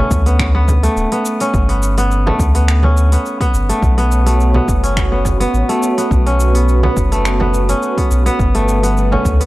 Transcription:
0.00 0.83 A3 medium
0.00 0.26 B3 medium
0.00 1.40 C#4 medium
0.11 0.88 D2 medium
0.11 kick loud
0.11 cabasa medium
0.26 0.54 B3 medium
0.26 open hi-hat medium
0.26 cabasa soft
0.39 finger snap medium
0.39 kick loud
0.39 cabasa soft
0.55 1.12 B3 loud
0.68 kick medium
0.68 frame drum medium
0.68 cabasa medium
0.83 2.26 A3 medium
0.83 open hi-hat medium
0.83 cabasa soft
0.96 1.06 D1 medium
0.96 cabasa soft
1.12 1.69 B3 medium
1.12 open hi-hat soft
1.25 cabasa medium
1.40 2.83 C#4 medium
1.40 open hi-hat soft
1.40 cabasa soft
1.54 2.31 G1 loud
1.54 kick loud
1.54 cabasa soft
1.69 1.97 B3 medium
1.69 open hi-hat soft
1.82 cabasa medium
1.98 2.55 B3 medium
1.98 open hi-hat soft
1.98 cabasa soft
2.11 cabasa soft
2.26 3.69 A3 medium
2.26 frame drum medium
2.39 3.17 D2 medium
2.39 kick loud
2.39 cabasa medium
2.55 3.12 B3 medium
2.55 open hi-hat medium
2.55 cabasa soft
2.68 finger snap medium
2.68 cabasa soft
2.83 4.58 C#4 medium
2.83 frame drum medium
2.97 cabasa medium
3.12 3.40 B3 medium
3.12 open hi-hat soft
3.12 cabasa soft
3.26 cabasa soft
3.41 3.97 B3 loud
3.41 kick loud
3.41 open hi-hat soft
3.54 3.72 G1 medium
3.54 cabasa medium
3.69 4.26 A3 medium
3.69 open hi-hat soft
3.69 cabasa soft
3.82 4.60 B1 loud
3.82 8.36 B3 medium
3.82 8.36 F#4 medium
3.82 6.09 C#5 medium
3.82 kick loud
3.82 cabasa soft
3.98 4.54 B3 loud
3.98 open hi-hat soft
4.12 cabasa medium
4.26 5.69 A3 medium
4.26 open hi-hat medium
4.26 cabasa soft
4.40 cabasa soft
4.54 5.11 B3 medium
4.54 frame drum medium
4.68 5.45 F#1 medium
4.68 kick loud
4.68 cabasa medium
4.84 6.26 C#4 medium
4.84 open hi-hat medium
4.84 cabasa soft
4.97 finger snap medium
4.97 kick loud
4.97 cabasa soft
5.12 5.40 B3 medium
5.25 kick medium
5.25 frame drum medium
5.25 cabasa medium
5.40 5.97 B3 medium
5.40 open hi-hat medium
5.40 cabasa soft
5.54 5.63 A1 medium
5.54 cabasa soft
5.69 7.12 A3 medium
5.69 open hi-hat soft
5.83 cabasa medium
5.98 6.54 B3 medium
5.98 open hi-hat medium
5.98 cabasa soft
6.11 6.88 B1 loud
6.11 9.46 B4 medium
6.11 kick loud
6.11 cabasa soft
6.26 7.69 C#4 medium
6.26 open hi-hat soft
6.40 cabasa medium
6.55 6.83 B3 medium
6.55 open hi-hat medium
6.55 cabasa soft
6.68 cabasa soft
6.83 7.40 B3 medium
6.83 frame drum medium
6.97 7.74 F#1 medium
6.97 kick loud
6.97 cabasa medium
7.12 8.54 A3 medium
7.12 open hi-hat medium
7.12 cabasa soft
7.25 finger snap medium
7.25 cabasa soft
7.40 7.97 B3 medium
7.40 frame drum medium
7.54 cabasa medium
7.69 9.11 C#4 medium
7.69 open hi-hat medium
7.69 cabasa soft
7.82 cabasa soft
7.98 8.25 B3 medium
7.98 kick medium
7.98 open hi-hat soft
8.11 8.29 B1 medium
8.11 cabasa medium
8.26 8.83 B3 loud
8.26 open hi-hat medium
8.26 cabasa soft
8.39 9.17 G1 loud
8.39 9.46 D3 medium
8.39 9.46 G3 medium
8.39 9.46 A4 medium
8.39 kick loud
8.39 cabasa soft
8.55 9.46 A3 medium
8.55 open hi-hat soft
8.68 cabasa medium
8.83 9.40 B3 medium
8.83 open hi-hat medium
8.83 cabasa soft
8.97 cabasa soft
9.12 9.46 C#4 medium
9.12 frame drum medium
9.25 9.46 D2 medium
9.25 kick loud
9.25 cabasa medium
9.41 9.46 B3 medium
9.41 open hi-hat medium
9.41 cabasa soft

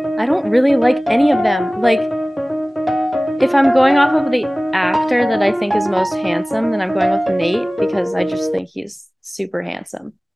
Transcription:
0.00 0.51 D#5 loud
0.04 0.17 D#4 medium
0.30 0.37 C#4 medium
0.43 0.56 D#4 medium
0.69 0.76 D#4 medium
0.82 0.95 D#4 loud
1.06 1.14 C#4 medium
1.06 1.34 F5 loud
1.20 1.27 D#4 medium
1.32 1.47 F4 medium
1.32 1.40 F#5 medium
1.39 1.47 F5 medium
1.45 1.85 F#5 loud
1.60 1.66 F4 medium
1.72 1.86 F#4 medium
1.84 2.58 D#5 medium
1.98 2.05 D#4 medium
2.11 2.24 D#4 medium
2.37 2.44 C#4 medium
2.50 2.63 D#4 medium
2.76 2.82 D#4 medium
2.87 3.02 D#4 loud
2.87 3.15 F#5 loud
3.13 3.21 C#4 medium
3.13 3.67 D#5 loud
3.27 3.34 D#4 medium
3.40 3.54 F4 medium
3.64 3.73 F4 medium
3.64 3.92 F5 loud
3.79 3.92 F#4 medium
3.90 4.65 F#5 loud
4.05 4.11 D#4 medium
4.18 4.31 D#4 medium
4.43 4.50 C#4 medium
4.56 4.70 D#4 medium
4.83 4.89 D#4 medium
4.94 5.08 D#4 loud
4.94 5.21 A#5 loud
5.19 5.27 C#4 medium
5.19 5.74 F#5 medium
5.34 5.41 D#4 medium
5.47 5.60 F4 medium
5.70 5.80 D#4 medium
5.70 5.98 G#5 loud
5.86 5.99 F4 medium
5.97 6.71 A#5 loud
6.11 6.18 D#4 medium
6.24 6.37 D#4 medium
6.51 6.57 C#4 medium
6.63 6.77 D#4 medium
6.89 6.96 D#4 medium
7.01 7.16 D#4 loud
7.01 7.28 F5 loud
7.26 7.35 C#4 medium
7.26 7.81 C#5 loud
7.41 7.48 D#4 medium
7.54 7.67 F4 medium
7.78 7.86 D#4 medium
7.78 8.59 A#4 medium
7.93 8.06 F4 medium
8.19 8.25 D#4 medium
8.32 8.45 D#4 medium

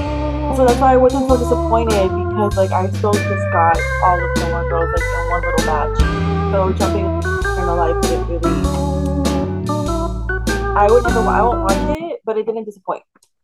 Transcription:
0.00 0.52 D4 medium
0.07 1.05 C2 medium
0.50 1.33 C4 medium
0.68 snare medium
0.68 closed hi-hat medium
1.09 1.19 C2 soft
1.09 open hi-hat soft
1.29 2.07 D2 medium
1.29 1.83 E4 medium
1.29 kick soft
1.29 open hi-hat soft
1.87 1.91 E4 medium
1.87 snare medium
1.87 closed hi-hat medium
1.92 2.48 F4 medium
2.10 2.29 F2 medium
2.31 2.50 G#2 medium
2.51 3.70 G2 medium
2.51 kick soft
2.51 open hi-hat soft
2.93 snare soft
3.13 3.73 D5 medium
3.13 snare medium
3.13 closed hi-hat medium
3.71 4.92 C2 medium
3.71 3.75 B4 medium
3.71 kick soft
3.71 open hi-hat soft
3.79 4.19 C5 medium
4.19 4.71 B4 medium
4.36 snare medium
4.36 closed hi-hat soft
4.70 4.78 G#4 medium
4.81 4.97 A4 medium
4.96 6.14 G1 medium
4.96 kick soft
4.96 open hi-hat soft
5.01 5.30 B4 medium
5.31 5.39 B4 medium
5.43 5.61 C5 medium
5.58 snare medium
5.58 closed hi-hat medium
5.62 6.02 A4 medium
5.99 6.76 E3 medium
5.99 6.76 G3 medium
5.99 6.76 D4 medium
5.99 kick medium
5.99 ride medium
6.04 6.58 G4 medium
6.18 7.37 E2 medium
6.80 7.20 E4 medium
6.80 snare medium
6.80 closed hi-hat medium
7.22 7.41 F#4 medium
7.22 open hi-hat soft
7.41 8.59 A1 medium
7.41 8.06 G4 loud
7.41 kick soft
7.41 open hi-hat soft
8.03 8.22 F#4 medium
8.03 snare medium
8.03 closed hi-hat medium
8.43 9.21 D3 medium
8.43 9.21 F#3 medium
8.43 9.21 C#4 medium
8.43 8.53 E4 medium
8.43 9.21 E4 medium
8.43 open hi-hat soft
8.63 9.41 D2 medium
8.63 9.24 C#4 medium
8.63 kick soft
8.63 open hi-hat soft
9.24 10.18 D3 medium
9.24 10.19 F#3 medium
9.24 9.44 C#4 medium
9.24 10.19 E4 medium
9.24 snare medium
9.24 closed hi-hat soft
9.43 9.63 F#2 medium
9.64 9.83 A2 medium
9.64 open hi-hat soft
9.69 9.88 D4 medium
9.86 11.04 A1 medium
9.86 10.06 E4 medium
9.86 kick soft
9.86 open hi-hat soft
10.29 10.38 F#4 medium
10.47 11.01 G4 medium
10.47 snare medium
10.47 closed hi-hat medium
10.88 open hi-hat soft
11.05 11.95 G#1 medium
11.05 11.45 F#3 medium
11.05 11.45 B3 medium
11.05 11.45 D4 medium
11.05 11.09 F4 medium
11.05 kick soft
11.05 open hi-hat soft
11.11 11.48 F#4 medium
11.52 11.71 E4 medium
11.69 11.95 F#3 soft
11.69 11.95 B3 medium
11.69 11.95 D4 medium
11.69 snare medium
11.69 closed hi-hat soft

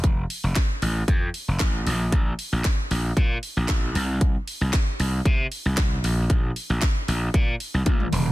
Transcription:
0.04 0.24 F1 loud
0.04 kick loud
0.04 closed hi-hat medium
0.30 open hi-hat medium
0.44 0.53 F1 loud
0.56 kick loud
0.56 snare medium
0.56 clap loud
0.56 closed hi-hat medium
0.82 1.02 A1 medium
0.82 open hi-hat medium
1.08 1.28 F2 loud
1.08 kick loud
1.08 closed hi-hat medium
1.34 open hi-hat medium
1.48 1.58 F1 medium
1.60 1.81 A1 medium
1.60 kick loud
1.60 snare medium
1.60 clap loud
1.60 closed hi-hat medium
1.86 2.07 A#1 loud
1.86 open hi-hat medium
2.12 kick loud
2.12 closed hi-hat medium
2.39 open hi-hat medium
2.52 2.62 A#1 loud
2.64 kick loud
2.64 snare medium
2.64 clap loud
2.64 closed hi-hat medium
2.91 3.11 A#1 medium
2.91 open hi-hat medium
3.17 3.37 A#2 loud
3.17 kick loud
3.17 closed hi-hat medium
3.43 open hi-hat medium
3.57 3.66 A#1 medium
3.68 kick loud
3.68 snare medium
3.68 clap loud
3.68 closed hi-hat medium
3.95 4.36 C2 loud
3.95 open hi-hat medium
4.21 kick loud
4.21 closed hi-hat medium
4.48 open hi-hat medium
4.61 4.71 C2 loud
4.73 kick loud
4.73 snare medium
4.73 clap loud
4.73 closed hi-hat medium
5.00 5.20 C2 medium
5.00 open hi-hat medium
5.25 5.46 C3 loud
5.25 kick loud
5.25 closed hi-hat medium
5.52 open hi-hat medium
5.66 5.75 C2 loud
5.77 kick loud
5.77 snare medium
5.77 clap loud
5.77 closed hi-hat medium
6.04 6.24 A#1 loud
6.04 open hi-hat medium
6.30 kick loud
6.30 closed hi-hat medium
6.56 open hi-hat medium
6.70 6.79 A#1 loud
6.82 kick loud
6.82 snare medium
6.82 clap loud
6.82 closed hi-hat medium
7.08 7.28 A#1 medium
7.08 open hi-hat medium
7.34 7.54 A#2 loud
7.34 kick loud
7.34 closed hi-hat medium
7.60 open hi-hat medium
7.74 7.84 C2 medium
7.86 kick loud
7.86 closed hi-hat medium
7.86 high tom medium
8.00 mid tom medium
8.12 8.32 E1 loud
8.12 mid tom medium
8.12 open hi-hat medium
8.26 floor tom medium

